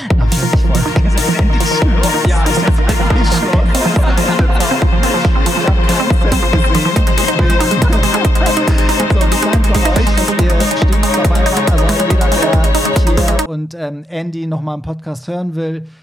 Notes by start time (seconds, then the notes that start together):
0.10 D#3 F3 A#3 F4 A#4, kick
0.21 D#4
0.32 F3, open hi-hat
0.43 F3
0.53 D#4, kick
0.64 F3
0.75 F3, open hi-hat
0.86 D#4
0.96 F3, kick
1.07 F3
1.18 D#4, open hi-hat
1.28 F3
1.39 F3, kick
1.50 D#4
1.60 F3, open hi-hat
1.71 F3
1.82 D#4, kick
1.93 F3
2.03 F3, open hi-hat
2.14 D#4
2.25 F3, kick
2.35 F3
2.46 D#4, open hi-hat
2.57 F3
2.67 F3, kick
2.78 D#4
2.89 F3, kick, open hi-hat
3.00 F3
3.10 D#4, kick
3.21 F3
3.32 F3, open hi-hat
3.42 D#4
3.53 C#3 F3 C5, kick
3.64 F3
3.75 C4, open hi-hat
3.85 F3
3.96 F3, kick
4.07 C4
4.17 F3, open hi-hat
4.28 F3
4.39 C4, kick
4.50 F3
4.60 F3, open hi-hat
4.71 C4
4.82 F3, kick
4.92 F3
5.03 C4, open hi-hat
5.14 F3
5.25 F3, kick
5.35 C4
5.46 F3, open hi-hat
5.57 F3
5.67 C4, kick
5.78 F3
5.89 F3, open hi-hat
6.00 C4
6.10 F3, kick
6.21 F3
6.32 C4, kick, open hi-hat
6.42 F3
6.53 F3, kick
6.64 C4
6.75 F3, open hi-hat
6.85 F3
6.96 C3 G#3 D#4, kick, closed hi-hat
7.07 G#3, closed hi-hat
7.17 G#3, open hi-hat
7.28 D#4, closed hi-hat
7.39 G#3, kick
7.50 G#3, closed hi-hat
7.60 D#4, open hi-hat
7.71 G#3, closed hi-hat
7.82 G#3, kick, closed hi-hat
7.92 D#4, closed hi-hat
8.03 G#3, open hi-hat
8.14 G#3, closed hi-hat
8.25 D#4, kick, closed hi-hat
8.35 G#3, closed hi-hat
8.46 G#3, open hi-hat
8.57 D#4, closed hi-hat
8.67 G#3, kick, closed hi-hat
8.78 G#3, closed hi-hat
8.89 D#4, open hi-hat
9.00 G#3, closed hi-hat
9.10 G#3, kick
9.21 D#4, closed hi-hat
9.32 G#3, open hi-hat
9.42 G#3, closed hi-hat
9.53 D#4, kick, closed hi-hat
9.64 G#3, closed hi-hat
9.75 G#3, kick, open hi-hat
9.85 D#4, closed hi-hat
9.96 G#3, kick, closed hi-hat
10.07 G#3, closed hi-hat
10.17 D#4, open hi-hat
10.28 G#3, closed hi-hat
10.39 C#3 G#3 C#5, kick, closed hi-hat
10.50 D#4, closed hi-hat
10.60 G#3, open hi-hat
10.71 G#3, closed hi-hat
10.82 D#4, kick
10.92 G#3, closed hi-hat
11.03 G#3, open hi-hat
11.14 D#4, closed hi-hat
11.25 G#3, kick, closed hi-hat
11.35 G#3, closed hi-hat
11.46 D#4, open hi-hat
11.57 G#3, closed hi-hat
11.67 G#3, kick, closed hi-hat
11.78 D#4, closed hi-hat
11.89 G#3, open hi-hat
12.00 G#3, closed hi-hat
12.10 D#4, kick, closed hi-hat
12.21 G#3, closed hi-hat
12.32 G#3, open hi-hat
12.42 D#4, closed hi-hat
12.53 G#3, kick, closed hi-hat
12.64 G#3, closed hi-hat
12.75 D#4, open hi-hat
12.85 G#3, closed hi-hat
12.96 G#3, kick, closed hi-hat
13.07 D#4, closed hi-hat
13.17 G#3, kick, open hi-hat
13.28 G#3, closed hi-hat
13.39 D#4, closed hi-hat